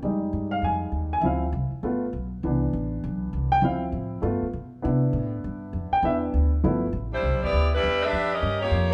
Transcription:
0.02 F2 G3 G#3 D#4
0.33 G2
0.51 F5
0.62 F2 G#5
0.92 D#2
1.13 G#5
1.21 D2 F3 C4 E4 E5
1.26 F5
1.53 C2
1.71 muted upright bass stroke
1.83 G1 A3 B3 F4
2.13 B1
2.43 C2 E3 B3 D4
2.73 A1
3.04 B1
3.33 C2
3.52 G5
3.61 D2 F3 C4 E4 F5
3.92 A2
4.22 G2 A3 B3 F4
4.42 muted upright bass stroke
4.53 B2
4.82 C3 B3 D4 E4
5.13 A2
5.44 G2
5.73 F2
5.91 G5, muted upright bass stroke
6.03 E2 B3 D4 E4 E5
6.34 D2
6.64 G1 F3 A3 B3 E4
6.93 A1
7.13 G3 D4 E4 C5
7.23 C2
7.33 B1
7.43 G1 B3 E4 G4 D5
7.52 D2
7.74 G3 D4 E4 B4
7.84 E2
8.04 D4 G4 B4 E5
8.13 F2
8.33 C#4 G4 A#4 D#5
8.42 G2
8.62 A#3 F4 G4 C#5
8.71 F2
8.90 C#5

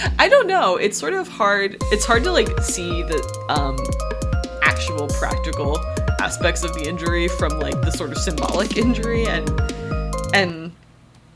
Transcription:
Already playing: F3 A#3 C#4 F4 A#4
0.06 kick, snare
1.81 G#1 C5 C6, closed hi-hat, crash
2.03 A#4 C#5 C#6, closed hi-hat
2.14 G#1
2.25 D#5 D#6, closed hi-hat
2.46 G#1, cross-stick, closed hi-hat
2.57 F5 F6, kick, cross-stick
2.68 snare, closed hi-hat
2.79 G#2
2.90 G#1 D#5 D#6
3.12 C5 C6, closed hi-hat
3.18 closed hi-hat
3.23 G#2, closed hi-hat
3.29 closed hi-hat
3.34 closed hi-hat
3.56 G#1 C5 C6, closed hi-hat
3.78 C5 C#5 C#6, closed hi-hat
3.85 G#1, closed hi-hat
3.93 closed hi-hat
4.00 D#5 D#6, closed hi-hat
4.11 cross-stick
4.22 G#1, closed hi-hat
4.33 F5 F6, kick
4.44 A#1, snare, closed hi-hat
4.65 D#2 D#5 D#6, closed hi-hat
4.71 closed hi-hat
4.76 closed hi-hat
4.82 closed hi-hat
4.87 G#2 C5 C6, closed hi-hat
4.98 closed hi-hat
5.09 G#1 C#5, open hi-hat
5.31 A#1 C5 C6, closed hi-hat
5.53 A#2 C#5 D#5 C#6, closed hi-hat
5.64 A#1
5.75 D#5 D#6, closed hi-hat
5.86 F2
5.97 A#1, cross-stick, closed hi-hat
6.08 F5 F6, kick, cross-stick
6.19 snare, closed hi-hat
6.30 A#2
6.41 A#1 D#5 D#6
6.62 C#5 C#6, closed hi-hat
6.68 closed hi-hat
6.74 closed hi-hat
6.79 closed hi-hat
6.84 A#2, closed hi-hat
6.95 A#1
7.06 A#1 C5 C6, closed hi-hat
7.28 C#5 C#6, closed hi-hat
7.39 A#1, closed hi-hat
7.50 D#5 D#6, closed hi-hat
7.61 C#2, cross-stick
7.72 A#2, closed hi-hat
7.83 F5 F6, kick
7.94 snare, closed hi-hat
8.16 A#1 D#5 D#6, closed hi-hat
8.23 closed hi-hat
8.30 closed hi-hat
8.38 C#5 C#6, snare, closed hi-hat
8.43 snare, closed hi-hat
8.49 snare, closed hi-hat
8.54 snare
8.60 G#1, snare, open hi-hat
8.65 snare
8.71 A#1, snare
8.76 D#3, snare
8.81 G#1 G#3 C4 D#4 G#4 C5 C6, closed hi-hat
9.03 A#4 C#5 C#6, closed hi-hat
9.14 G#1
9.25 D#5 D#6, closed hi-hat
9.47 G#1, cross-stick, closed hi-hat
9.58 F5 F6, kick, cross-stick
9.69 snare, closed hi-hat
9.80 G#2
9.91 G#1 D#5 D#6
10.13 C5 C6, closed hi-hat
10.18 closed hi-hat
10.24 G#2, closed hi-hat
10.29 closed hi-hat
10.35 closed hi-hat

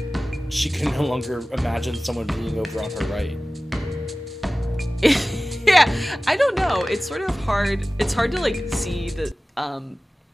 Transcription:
Already playing: A#1 C3 A#3 D#4 A#4
0.14 D#4, kick, shaker
0.33 claves, shaker
0.52 shaker
0.56 shaker
0.61 shaker
0.65 F2, shaker
0.70 shaker
0.74 shaker
0.78 shaker
0.83 A#4, kick, shaker
1.05 shaker
1.23 shaker
1.41 shaker
1.57 D#2 D#3, kick, shaker
1.77 shaker
1.93 D#4, claves, shaker
2.13 shaker
2.29 A#3, kick, shaker
2.47 D#2, shaker
2.65 A#4, finger snap, shaker
2.72 shaker
2.78 shaker
2.82 A#1, claves, shaker
2.90 shaker
2.96 shaker
3.00 D#4, kick
3.18 D#2, shaker
3.55 shaker
3.72 A#4, finger snap, kick, shaker
3.91 shaker
4.08 shaker
4.27 shaker
4.30 shaker
4.32 shaker
4.34 shaker
4.36 shaker
4.38 shaker
4.40 shaker
4.42 A#1 A#2, kick, shaker
4.45 shaker
4.62 shaker
4.79 D4, claves, shaker
4.98 shaker
5.14 A#3, kick, shaker
5.33 A#1, shaker
5.51 A#4, shaker
5.68 G#1, claves, shaker
5.86 A#2 D4, kick, shaker
6.04 claves, shaker
6.23 shaker
6.41 shaker
6.57 A#4, finger snap, kick, shaker
6.64 finger snap
6.70 finger snap
6.76 finger snap
6.81 finger snap
6.87 finger snap
6.94 shaker
7.12 shaker
7.28 G1 G2, kick, open hi-hat, shaker
7.48 shaker
7.65 D4, claves, shaker
7.83 open hi-hat, shaker
8.01 A#3, kick, open hi-hat, shaker
8.18 G1, shaker
8.36 A#4, finger snap, shaker
8.54 F1, open hi-hat, claves, shaker
8.72 D4, kick, open hi-hat, shaker
8.89 G1, shaker
9.08 open hi-hat, shaker
9.25 open hi-hat, shaker

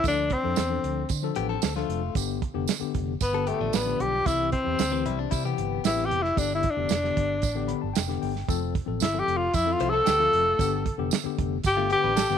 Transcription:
0.04 D2 F3 D4 A4, kick, closed hi-hat, tambourine
0.08 D4
0.30 C4, kick, closed hi-hat
0.43 F2 F3 D4 A4
0.56 E2, snare, closed hi-hat, tambourine
0.69 F3 D4 A4
0.84 D2, closed hi-hat
1.09 D3, kick, closed hi-hat, tambourine
1.23 F3 D4 A4
1.35 A1 B3 G4, closed hi-hat
1.49 C4 A4
1.62 D2, snare, closed hi-hat, tambourine
1.76 F3 A3 D4 F4 A4, snare
1.89 F1, closed hi-hat
2.15 G1 D3 B3 G4, kick, closed hi-hat, tambourine
2.42 kick, closed hi-hat
2.54 F1 D3 B3 G4
2.68 snare, closed hi-hat, tambourine
2.79 D3 B3 G4, muted fingered electric bass stroke
2.95 F1, kick, closed hi-hat
3.21 G1 B3, kick, closed hi-hat, tambourine
3.33 D3 B3 G4 A4
3.47 A3 B3 G4, closed hi-hat
3.60 A1 F3 D4
3.73 A1 B3, snare, closed hi-hat, tambourine
3.86 D3 B3 G4
4.00 B1 G4, closed hi-hat
4.25 C2 E3 C4 E4 G4, kick, closed hi-hat, tambourine
4.52 C4, kick, closed hi-hat
4.64 E2 E3 C4 G4
4.79 D2, snare, closed hi-hat, tambourine
4.90 E3 C4 G4
5.06 C2 G3 E4, closed hi-hat
5.19 D4
5.31 C3 G3 E4, kick, closed hi-hat, tambourine
5.44 C3 E3 B3 G4
5.58 G1, closed hi-hat
5.84 A1 E4, snare, closed hi-hat, tambourine
5.96 E3 C4 G4, snare
6.06 G4
6.11 F1, closed hi-hat
6.23 E4, snare
6.36 G1 D3 B3 D4 G4, kick, closed hi-hat, tambourine
6.55 E4
6.63 kick, closed hi-hat
6.71 D4
6.77 F1 D3 B3 G4
6.89 F1, snare, closed hi-hat, tambourine
7.03 D3 B3 G4, snare
7.17 G1, kick, closed hi-hat
7.42 A1, kick, closed hi-hat, tambourine
7.55 D3 B3 G4
7.68 B5, closed hi-hat
7.81 G1 A5
7.93 F1 G5, snare, closed hi-hat, tambourine
8.08 D3 B3 G4, snare
8.22 G1 G5, open hi-hat
8.36 snare
8.48 F1 F3 C4 A4, kick, closed hi-hat, tambourine
8.75 kick, closed hi-hat
8.86 A1 F3 C4 A4
9.00 G1 E4, snare, closed hi-hat, tambourine
9.14 F3 C4 A4
9.19 G4
9.28 F1, closed hi-hat
9.37 F4
9.54 F2 E4, kick, closed hi-hat, tambourine
9.65 F3 C4 A4
9.72 F4
9.80 C2 E4 C5, closed hi-hat
9.90 A4
9.94 C4
10.06 D2 B3 G4, snare, closed hi-hat, tambourine
10.19 F3 A3 C4 F4 A4, snare
10.33 F1, closed hi-hat
10.59 G1 D3 B3 G4, kick, closed hi-hat, tambourine
10.86 kick, closed hi-hat
10.98 F1 D3 B3 G4
11.11 snare, closed hi-hat, tambourine
11.24 D3 B3 G4, muted fingered electric bass stroke
11.38 F1, kick, closed hi-hat
11.64 G1 G4, kick, closed hi-hat, tambourine
11.77 D3 A3 B3 F4 G4
11.90 B3 G4, closed hi-hat
12.03 A1 D4 B4
12.16 A4, snare, closed hi-hat, tambourine
12.29 G1 D3 B3 G4, snare

